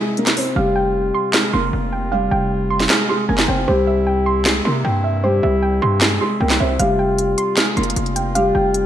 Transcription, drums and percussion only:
0.17 closed hi-hat soft
0.26 snare medium
0.26 clap medium
0.26 closed hi-hat medium
0.37 open hi-hat medium
1.34 snare loud
1.34 clap medium
2.80 snare medium
2.89 snare loud
2.89 clap loud
3.38 snare medium
3.38 clap medium
4.45 snare loud
4.45 clap medium
6.01 snare loud
6.01 clap loud
6.50 snare medium
6.50 clap medium
6.79 closed hi-hat medium
7.18 closed hi-hat medium
7.38 closed hi-hat medium
7.57 snare loud
7.57 clap loud
7.57 closed hi-hat medium
7.77 closed hi-hat soft
7.83 closed hi-hat medium
7.90 closed hi-hat medium
7.96 closed hi-hat medium
8.06 closed hi-hat soft
8.16 closed hi-hat medium
8.35 closed hi-hat medium
8.74 closed hi-hat medium

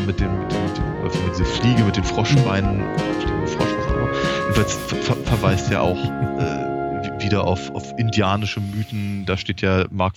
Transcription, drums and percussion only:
0.19 kick medium
0.51 snare medium
0.51 hi-hat pedal soft
0.66 snare medium
0.81 kick medium
1.14 snare medium
1.14 hi-hat pedal soft
1.43 kick medium
1.60 snare soft
1.76 snare medium
1.76 hi-hat pedal soft
2.04 kick medium
2.36 snare medium
2.36 hi-hat pedal medium
2.65 kick medium
2.97 snare medium
2.97 hi-hat pedal soft
3.12 snare soft
3.26 kick medium
3.59 snare medium
3.59 hi-hat pedal medium
3.89 kick medium
4.24 snare medium
4.24 hi-hat pedal soft
4.40 snare soft
4.56 kick medium
4.93 hi-hat pedal soft
5.10 snare medium
5.27 kick medium
5.27 floor tom medium
5.27 crash medium

